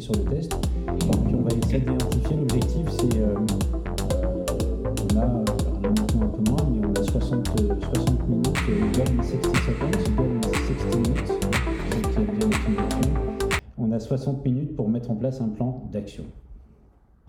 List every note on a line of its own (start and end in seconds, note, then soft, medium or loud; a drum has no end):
0.14 2.10 F3 medium
0.14 2.10 C4 medium
0.14 2.10 E4 medium
0.14 0.20 F4 medium
0.14 2.10 G4 medium
0.14 4.06 A4 medium
0.14 kick loud
0.14 closed hi-hat medium
0.26 0.37 F1 medium
0.26 0.33 F3 medium
0.39 0.45 F3 medium
0.51 0.61 F1 medium
0.51 0.57 G4 medium
0.51 closed hi-hat soft
0.63 0.70 F3 medium
0.63 kick loud
0.63 closed hi-hat medium
0.76 0.82 F3 medium
0.88 0.99 F1 medium
0.88 0.95 F4 medium
1.01 1.11 F1 medium
1.01 1.07 F3 medium
1.01 closed hi-hat soft
1.13 1.19 F3 medium
1.13 kick loud
1.13 closed hi-hat medium
1.25 1.36 F1 medium
1.25 1.32 F4 medium
1.38 1.44 F3 medium
1.50 1.61 F1 medium
1.50 1.57 F4 medium
1.50 closed hi-hat medium
1.62 1.69 F3 medium
1.62 kick loud
1.62 closed hi-hat medium
1.75 1.81 F3 medium
1.87 1.98 C2 medium
1.87 1.94 E4 medium
2.00 2.10 F1 medium
2.00 2.06 G3 medium
2.00 closed hi-hat medium
2.12 4.08 G3 medium
2.12 2.19 G3 medium
2.12 4.08 D4 medium
2.12 4.08 F4 medium
2.12 4.08 B4 medium
2.12 kick loud
2.12 closed hi-hat medium
2.25 2.35 G1 medium
2.25 2.31 E4 medium
2.37 2.43 G3 medium
2.49 2.60 G1 medium
2.49 2.56 G3 medium
2.49 closed hi-hat medium
2.62 2.68 D4 medium
2.62 kick loud
2.62 closed hi-hat medium
2.74 2.81 G3 medium
2.86 2.97 G1 medium
2.86 2.93 G3 medium
2.99 3.09 G1 medium
2.99 3.05 F4 loud
2.99 closed hi-hat medium
3.11 3.18 G3 medium
3.11 kick loud
3.11 closed hi-hat medium
3.24 3.34 G1 medium
3.24 3.30 G3 medium
3.36 3.43 G4 loud
3.49 3.59 G1 medium
3.49 3.55 G3 medium
3.49 closed hi-hat medium
3.61 3.67 G3 medium
3.61 kick loud
3.61 closed hi-hat medium
3.73 3.80 E4 loud
3.86 3.96 F1 medium
3.86 3.92 G3 medium
3.98 4.09 G1 medium
3.98 4.05 G3 medium
3.98 closed hi-hat medium
4.10 6.07 A3 medium
4.10 6.07 C4 medium
4.10 6.07 G4 medium
4.10 4.17 C5 loud
4.10 kick loud
4.10 closed hi-hat medium
4.23 4.33 A1 medium
4.23 4.29 E4 medium
4.35 4.42 E4 medium
4.48 4.58 A1 medium
4.48 4.54 D5 medium
4.48 closed hi-hat soft
4.60 4.67 E4 medium
4.60 kick loud
4.60 closed hi-hat medium
4.73 4.79 E4 medium
4.85 4.95 A1 medium
4.85 4.91 C5 medium
4.97 5.08 A1 medium
4.97 5.04 E4 medium
4.97 closed hi-hat soft
5.10 5.16 E4 medium
5.10 kick loud
5.10 closed hi-hat medium
5.22 5.33 A1 medium
5.22 5.28 C5 medium
5.34 5.41 E4 medium
5.47 5.57 A1 medium
5.47 5.53 C5 medium
5.47 closed hi-hat soft
5.59 5.66 E4 medium
5.59 kick loud
5.59 closed hi-hat medium
5.72 5.78 E4 medium
5.84 5.95 G1 medium
5.84 5.90 B4 medium
5.97 6.07 A1 medium
5.97 6.03 E4 medium
5.97 closed hi-hat soft
6.09 8.05 G3 medium
6.09 8.05 D4 medium
6.09 10.02 E4 medium
6.09 6.15 E4 medium
6.09 kick loud
6.09 closed hi-hat medium
6.21 6.32 E1 medium
6.21 6.28 B4 medium
6.34 6.40 E4 medium
6.46 6.57 E1 medium
6.46 6.52 E4 medium
6.46 closed hi-hat soft
6.58 6.65 A4 loud
6.58 kick loud
6.58 closed hi-hat medium
6.71 6.77 E4 medium
6.83 6.94 E1 medium
6.83 6.90 E4 medium
6.96 7.06 E1 medium
6.96 7.02 B4 loud
6.96 closed hi-hat soft
7.08 7.14 E4 medium
7.08 kick loud
7.08 closed hi-hat medium
7.21 7.31 B1 medium
7.21 7.27 E4 medium
7.33 7.39 B4 loud
7.45 7.56 E1 medium
7.45 7.52 E4 medium
7.45 closed hi-hat soft
7.58 7.64 E4 medium
7.58 kick loud
7.58 closed hi-hat medium
7.70 7.76 G4 loud
7.82 7.93 E1 medium
7.82 7.89 E4 medium
7.95 8.05 B1 medium
7.95 8.01 E4 medium
7.95 closed hi-hat soft
8.07 10.03 F3 medium
8.07 10.03 C4 medium
8.07 8.14 F4 medium
8.07 10.03 G4 medium
8.07 12.00 A4 medium
8.07 kick loud
8.07 closed hi-hat medium
8.20 8.30 F1 medium
8.20 8.26 F3 medium
8.32 8.38 F3 medium
8.45 8.55 F1 medium
8.45 8.51 G4 medium
8.45 closed hi-hat soft
8.57 8.63 F3 medium
8.57 kick loud
8.57 clap loud
8.57 closed hi-hat medium
8.69 8.76 F3 medium
8.81 8.92 F1 medium
8.81 8.88 F4 medium
8.94 9.04 F1 medium
8.94 9.00 F3 medium
8.94 closed hi-hat soft
9.06 9.13 F3 medium
9.06 kick loud
9.06 closed hi-hat medium
9.19 9.29 F1 medium
9.19 9.25 F4 medium
9.31 9.38 F3 medium
9.44 9.54 F1 medium
9.44 9.50 F4 medium
9.44 closed hi-hat soft
9.56 9.62 F3 medium
9.56 kick loud
9.56 clap loud
9.56 closed hi-hat medium
9.68 9.75 F3 medium
9.81 9.91 C2 medium
9.81 9.87 E4 medium
9.93 10.04 F1 medium
9.93 10.00 G3 medium
9.93 cross-stick medium
9.93 closed hi-hat soft
10.05 10.12 G3 medium
10.05 12.02 G3 medium
10.05 12.02 D4 medium
10.05 12.02 F4 medium
10.05 12.02 B4 medium
10.05 kick loud
10.05 closed hi-hat medium
10.18 10.28 G1 medium
10.18 10.24 E4 medium
10.30 10.37 G3 medium
10.43 10.53 G1 medium
10.43 10.49 G3 medium
10.43 closed hi-hat soft
10.55 10.62 D4 medium
10.55 kick loud
10.55 clap loud
10.55 closed hi-hat medium
10.68 10.74 G3 medium
10.80 10.90 G1 medium
10.80 10.86 G3 medium
10.92 10.99 F4 medium
10.92 closed hi-hat soft
11.05 11.11 G3 medium
11.05 kick loud
11.05 closed hi-hat medium
11.17 11.28 G1 medium
11.17 11.24 G3 medium
11.17 clap soft
11.29 11.36 G4 medium
11.42 11.52 G1 medium
11.42 11.48 G3 medium
11.42 closed hi-hat soft
11.54 11.61 G3 medium
11.54 kick loud
11.54 clap loud
11.54 closed hi-hat medium
11.67 11.73 E4 loud
11.79 11.90 F1 medium
11.79 11.86 G3 medium
11.92 12.02 G1 medium
11.92 11.98 G3 medium
11.92 cross-stick medium
11.92 closed hi-hat medium
12.04 13.59 A3 medium
12.04 13.59 C4 medium
12.04 13.59 G4 medium
12.04 12.10 G4 loud
12.04 kick loud
12.04 closed hi-hat medium
12.16 12.27 A1 medium
12.16 12.23 A3 medium
12.29 12.35 A3 medium
12.41 12.52 A1 medium
12.41 12.48 A4 medium
12.41 closed hi-hat medium
12.53 12.60 A3 medium
12.53 kick loud
12.53 clap loud
12.53 closed hi-hat medium
12.66 12.72 A3 medium
12.78 12.89 A1 medium
12.78 12.85 G4 medium
12.91 13.01 A1 medium
12.91 12.97 A3 medium
12.91 closed hi-hat medium
13.03 13.10 A3 medium
13.03 kick loud
13.03 closed hi-hat medium
13.16 13.26 A1 medium
13.16 13.22 G4 medium
13.28 13.34 A3 medium
13.40 13.51 A1 medium
13.40 13.47 G4 medium
13.40 closed hi-hat medium
13.52 13.59 A3 medium
13.52 kick loud
13.52 clap loud
13.52 closed hi-hat medium